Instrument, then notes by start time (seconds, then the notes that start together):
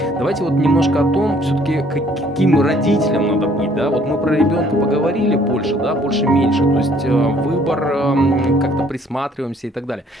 felt piano
Already playing: F#2 C#3 C#5 F#5 A#5
0.00 A#4
0.16 C#5 F#5
0.32 C#5 F#5
0.48 C#3
0.65 F#2 A#5
0.80 C#5 F#5
0.98 C#3 A#4
1.14 C#5 F#5
1.29 C#5 F#5
1.45 C#3
1.61 C#5
1.77 C#5 F#5
1.92 A#4
2.08 C#5 F#5
2.23 C#5 F#5
2.37 C#3
2.53 G#2 G#5
2.69 B4 D#5
2.86 D#3 G#4
3.00 B4 D#5
3.14 D#4 B4 D#5
3.30 D#3
3.44 B4
3.59 B4 D#5
3.77 G#4
3.92 B4 D#5
4.10 B4 D#5
4.25 D#3
4.40 G#2 G#5
4.56 C#5 F5
4.72 G#3 G#4
4.88 C#5 F5
5.03 C#5 F5
5.18 G#3
5.33 C#5
5.49 C#5 F5
5.65 G#4
5.79 C#5 F5
5.95 C#5 F5
6.10 G#3
6.27 F#2 A#5
6.43 C#5 F#5
6.59 C#3 A#4
6.75 C#5 F#5
6.92 C#5 F#5
7.06 C#3
7.22 C#5
7.37 C#5 F#5
7.53 A#4
7.69 C#5 F#5
7.85 C#5 F#5
8.01 C#3
8.17 F#2 A#5
8.32 C#5 F#5
8.46 C#3 A#4
8.63 C#5 F#5
8.79 C#5 F#5